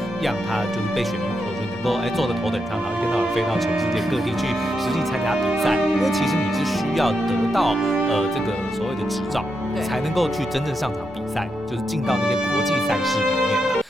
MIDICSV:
0, 0, Header, 1, 5, 480
1, 0, Start_track
1, 0, Key_signature, -2, "minor"
1, 0, Tempo, 787402
1, 1117, Tempo, 887574
1, 1118, Time_signature, 3, 2, 24, 8
1, 1597, Tempo, 820793
1, 2077, Tempo, 798935
1, 3517, Tempo, 817439
1, 4957, Tempo, 917431
1, 6877, Tempo, 837989
1, 7883, End_track
2, 0, Start_track
2, 0, Title_t, "Viola"
2, 0, Program_c, 0, 41
2, 0, Note_on_c, 0, 74, 49
2, 1113, Note_off_c, 0, 74, 0
2, 1116, Note_on_c, 0, 74, 52
2, 1588, Note_off_c, 0, 74, 0
2, 1592, Note_on_c, 0, 74, 57
2, 2533, Note_off_c, 0, 74, 0
2, 2553, Note_on_c, 0, 75, 57
2, 3030, Note_off_c, 0, 75, 0
2, 3033, Note_on_c, 0, 75, 59
2, 3989, Note_on_c, 0, 67, 61
2, 3998, Note_off_c, 0, 75, 0
2, 4461, Note_off_c, 0, 67, 0
2, 4464, Note_on_c, 0, 67, 57
2, 4958, Note_on_c, 0, 69, 54
2, 4966, Note_off_c, 0, 67, 0
2, 5428, Note_off_c, 0, 69, 0
2, 5431, Note_on_c, 0, 69, 52
2, 6747, Note_off_c, 0, 69, 0
2, 6872, Note_on_c, 0, 74, 91
2, 7364, Note_on_c, 0, 72, 89
2, 7373, Note_off_c, 0, 74, 0
2, 7838, Note_on_c, 0, 70, 91
2, 7847, Note_off_c, 0, 72, 0
2, 7883, Note_off_c, 0, 70, 0
2, 7883, End_track
3, 0, Start_track
3, 0, Title_t, "Violin"
3, 0, Program_c, 1, 40
3, 0, Note_on_c, 1, 72, 47
3, 160, Note_on_c, 1, 70, 54
3, 169, Note_off_c, 1, 72, 0
3, 394, Note_on_c, 1, 74, 54
3, 403, Note_off_c, 1, 70, 0
3, 627, Note_off_c, 1, 74, 0
3, 631, Note_on_c, 1, 72, 58
3, 866, Note_on_c, 1, 70, 53
3, 875, Note_off_c, 1, 72, 0
3, 1123, Note_on_c, 1, 67, 59
3, 1131, Note_off_c, 1, 70, 0
3, 1353, Note_on_c, 1, 65, 47
3, 1361, Note_off_c, 1, 67, 0
3, 2548, Note_off_c, 1, 65, 0
3, 2552, Note_on_c, 1, 69, 63
3, 2790, Note_on_c, 1, 67, 53
3, 2799, Note_off_c, 1, 69, 0
3, 3028, Note_on_c, 1, 65, 64
3, 3037, Note_off_c, 1, 67, 0
3, 3270, Note_on_c, 1, 67, 64
3, 3279, Note_off_c, 1, 65, 0
3, 3514, Note_on_c, 1, 69, 68
3, 3523, Note_off_c, 1, 67, 0
3, 3994, Note_on_c, 1, 67, 57
3, 4002, Note_off_c, 1, 69, 0
3, 4469, Note_on_c, 1, 65, 57
3, 4478, Note_off_c, 1, 67, 0
3, 4701, Note_off_c, 1, 65, 0
3, 4705, Note_on_c, 1, 67, 55
3, 4953, Note_on_c, 1, 69, 57
3, 4961, Note_off_c, 1, 67, 0
3, 5178, Note_off_c, 1, 69, 0
3, 5181, Note_on_c, 1, 65, 45
3, 5422, Note_on_c, 1, 66, 41
3, 5430, Note_off_c, 1, 65, 0
3, 6643, Note_off_c, 1, 66, 0
3, 6873, Note_on_c, 1, 74, 69
3, 7369, Note_on_c, 1, 72, 86
3, 7377, Note_off_c, 1, 74, 0
3, 7839, Note_on_c, 1, 70, 72
3, 7847, Note_off_c, 1, 72, 0
3, 7883, Note_off_c, 1, 70, 0
3, 7883, End_track
4, 0, Start_track
4, 0, Title_t, "Cello"
4, 0, Program_c, 2, 42
4, 0, Note_on_c, 2, 55, 80
4, 1111, Note_off_c, 2, 55, 0
4, 1115, Note_on_c, 2, 58, 82
4, 1587, Note_off_c, 2, 58, 0
4, 1599, Note_on_c, 2, 65, 84
4, 2069, Note_off_c, 2, 65, 0
4, 2074, Note_on_c, 2, 63, 74
4, 2423, Note_on_c, 2, 62, 79
4, 2432, Note_off_c, 2, 63, 0
4, 2545, Note_off_c, 2, 62, 0
4, 2548, Note_on_c, 2, 60, 87
4, 3041, Note_on_c, 2, 63, 86
4, 3050, Note_off_c, 2, 60, 0
4, 3518, Note_on_c, 2, 62, 79
4, 3526, Note_off_c, 2, 63, 0
4, 3873, Note_on_c, 2, 60, 73
4, 3882, Note_off_c, 2, 62, 0
4, 3992, Note_on_c, 2, 58, 88
4, 4000, Note_off_c, 2, 60, 0
4, 4463, Note_on_c, 2, 62, 90
4, 4472, Note_off_c, 2, 58, 0
4, 4954, Note_on_c, 2, 55, 56
4, 4962, Note_off_c, 2, 62, 0
4, 5000, Note_on_c, 2, 57, 54
4, 5008, Note_off_c, 2, 55, 0
4, 5041, Note_on_c, 2, 55, 49
4, 5049, Note_off_c, 2, 57, 0
4, 5094, Note_on_c, 2, 57, 55
4, 5102, Note_off_c, 2, 55, 0
4, 5138, Note_on_c, 2, 55, 52
4, 5146, Note_off_c, 2, 57, 0
4, 5182, Note_on_c, 2, 57, 52
4, 5190, Note_off_c, 2, 55, 0
4, 5230, Note_on_c, 2, 55, 68
4, 5238, Note_off_c, 2, 57, 0
4, 5430, Note_off_c, 2, 55, 0
4, 5432, Note_on_c, 2, 54, 74
4, 6390, Note_off_c, 2, 54, 0
4, 6880, Note_on_c, 2, 62, 80
4, 7372, Note_on_c, 2, 60, 78
4, 7381, Note_off_c, 2, 62, 0
4, 7842, Note_off_c, 2, 60, 0
4, 7845, Note_on_c, 2, 58, 64
4, 7883, Note_off_c, 2, 58, 0
4, 7883, End_track
5, 0, Start_track
5, 0, Title_t, "Grand piano"
5, 0, Program_c, 3, 0
5, 0, Control_c, 3, 64, 127
5, 0, Note_on_c, 3, 34, 47
5, 0, Note_on_c, 3, 46, 37
5, 0, Note_on_c, 3, 58, 40
5, 92, Note_off_c, 3, 46, 0
5, 153, Note_on_c, 3, 62, 40
5, 249, Note_off_c, 3, 58, 0
5, 313, Note_on_c, 3, 70, 40
5, 407, Note_off_c, 3, 62, 0
5, 472, Note_on_c, 3, 62, 36
5, 566, Note_off_c, 3, 70, 0
5, 636, Note_on_c, 3, 46, 41
5, 725, Note_off_c, 3, 62, 0
5, 794, Note_on_c, 3, 58, 41
5, 889, Note_off_c, 3, 46, 0
5, 960, Note_on_c, 3, 46, 34
5, 1053, Note_off_c, 3, 58, 0
5, 1091, Note_off_c, 3, 34, 0
5, 1122, Note_off_c, 3, 46, 0
5, 1125, Note_on_c, 3, 34, 52
5, 1127, Control_c, 3, 64, 0
5, 1217, Control_c, 3, 64, 127
5, 1284, Note_on_c, 3, 41, 44
5, 1447, Note_on_c, 3, 58, 43
5, 1540, Note_off_c, 3, 41, 0
5, 1603, Note_on_c, 3, 62, 47
5, 1704, Note_off_c, 3, 58, 0
5, 1765, Note_on_c, 3, 70, 47
5, 1863, Note_off_c, 3, 62, 0
5, 1921, Note_on_c, 3, 62, 43
5, 2017, Note_off_c, 3, 70, 0
5, 2082, Note_on_c, 3, 41, 46
5, 2172, Note_off_c, 3, 62, 0
5, 2241, Note_on_c, 3, 58, 42
5, 2334, Note_off_c, 3, 41, 0
5, 2399, Note_on_c, 3, 41, 43
5, 2494, Note_off_c, 3, 58, 0
5, 2536, Note_off_c, 3, 34, 0
5, 2558, Note_off_c, 3, 41, 0
5, 2560, Note_on_c, 3, 36, 56
5, 2566, Control_c, 3, 64, 0
5, 2660, Control_c, 3, 64, 127
5, 2720, Note_on_c, 3, 43, 44
5, 2879, Note_on_c, 3, 58, 47
5, 2978, Note_off_c, 3, 43, 0
5, 3039, Note_on_c, 3, 63, 49
5, 3137, Note_off_c, 3, 58, 0
5, 3202, Note_on_c, 3, 67, 49
5, 3296, Note_off_c, 3, 63, 0
5, 3361, Note_on_c, 3, 63, 48
5, 3456, Note_off_c, 3, 67, 0
5, 3518, Note_on_c, 3, 43, 49
5, 3613, Note_off_c, 3, 63, 0
5, 3674, Note_on_c, 3, 58, 51
5, 3770, Note_off_c, 3, 43, 0
5, 3830, Note_on_c, 3, 43, 42
5, 3929, Note_off_c, 3, 58, 0
5, 3972, Note_off_c, 3, 36, 0
5, 3991, Note_on_c, 3, 34, 58
5, 3992, Note_off_c, 3, 43, 0
5, 4006, Control_c, 3, 64, 0
5, 4106, Control_c, 3, 64, 127
5, 4149, Note_on_c, 3, 46, 45
5, 4308, Note_on_c, 3, 58, 49
5, 4403, Note_off_c, 3, 46, 0
5, 4465, Note_on_c, 3, 62, 51
5, 4564, Note_off_c, 3, 58, 0
5, 4623, Note_on_c, 3, 67, 45
5, 4726, Note_off_c, 3, 62, 0
5, 4794, Note_on_c, 3, 62, 41
5, 4889, Note_off_c, 3, 67, 0
5, 4935, Note_off_c, 3, 34, 0
5, 4955, Note_on_c, 3, 36, 56
5, 4959, Note_off_c, 3, 62, 0
5, 4970, Control_c, 3, 64, 0
5, 5074, Control_c, 3, 64, 127
5, 5109, Note_on_c, 3, 57, 42
5, 5264, Note_on_c, 3, 63, 36
5, 5267, Note_on_c, 3, 69, 40
5, 5363, Note_off_c, 3, 57, 0
5, 5411, Note_off_c, 3, 63, 0
5, 5413, Note_off_c, 3, 69, 0
5, 5414, Note_off_c, 3, 36, 0
5, 5429, Note_on_c, 3, 38, 48
5, 5441, Control_c, 3, 64, 0
5, 5537, Control_c, 3, 64, 127
5, 5595, Note_on_c, 3, 45, 38
5, 5758, Note_on_c, 3, 57, 39
5, 5855, Note_off_c, 3, 45, 0
5, 5918, Note_on_c, 3, 62, 44
5, 6018, Note_off_c, 3, 57, 0
5, 6081, Note_on_c, 3, 69, 43
5, 6181, Note_off_c, 3, 62, 0
5, 6249, Note_on_c, 3, 62, 35
5, 6343, Note_off_c, 3, 69, 0
5, 6405, Note_on_c, 3, 45, 39
5, 6504, Note_off_c, 3, 62, 0
5, 6568, Note_on_c, 3, 57, 37
5, 6661, Note_off_c, 3, 45, 0
5, 6724, Note_on_c, 3, 45, 33
5, 6818, Note_off_c, 3, 57, 0
5, 6857, Note_off_c, 3, 38, 0
5, 6877, Note_off_c, 3, 45, 0
5, 6878, Note_on_c, 3, 43, 55
5, 6890, Control_c, 3, 64, 0
5, 6983, Control_c, 3, 64, 127
5, 7126, Note_on_c, 3, 50, 48
5, 7368, Note_on_c, 3, 62, 56
5, 7511, Note_off_c, 3, 50, 0
5, 7605, Note_on_c, 3, 70, 51
5, 7746, Note_off_c, 3, 62, 0
5, 7842, Note_on_c, 3, 67, 55
5, 7883, Note_off_c, 3, 43, 0
5, 7883, Note_off_c, 3, 67, 0
5, 7883, Note_off_c, 3, 70, 0
5, 7883, End_track
0, 0, End_of_file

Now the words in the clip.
样他就是被选入之后，就能够哎坐着头等舱，然后一天到晚飞到全世界各地去 实际参加比赛。因为其实你是需要得到呃这个所谓的执照。你才能够去真正上场比赛，就是进到那些国际赛事里面啊。